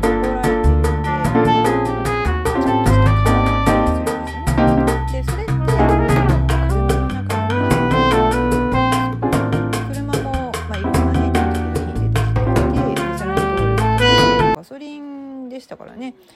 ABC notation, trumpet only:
X:1
M:4/4
L:1/16
Q:1/4=148
K:Cmix
V:1 name="Trumpet"
z8 z2 D2 F2 A2 | _A2 G2 A2 _G2 =G2 =A2 c2 d2- | d8 z8 | z6 z ^D E _G ^G B G3 z |
[K:C] E2 G4 z2 A2 B4 c2 | A2 B4 c4 z6 | z16 | z16 |
F2 G6 A2 B4 A2 |]